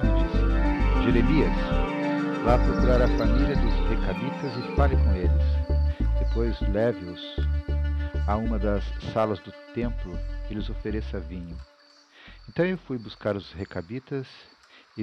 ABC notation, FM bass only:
X:1
M:4/4
L:1/16
Q:1/4=98
K:Dm
V:1 name="FM bass" clef=bass
G,,, z G,,,3 G,,, z D,,,4 D,,, z4 | G,,, z G,,,3 G,,, z D,,,4 z4 D,, | D,, z D,,3 D,, z A,,,4 A,,, z4 | D,, z D,,3 D,, z A,,,4 z4 z |
F,,, z F,,,3 F,,, z C,,4 C,, z4 | F,,, z F,,,3 F,,, z C,,4 z4 C,, |]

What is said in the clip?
me disse: Jeremias, vá procurar a família dos recabitas e fale com eles. Depois leve-os a uma das salas do templo e lhes ofereça vinho. Então eu fui buscar os recabitas e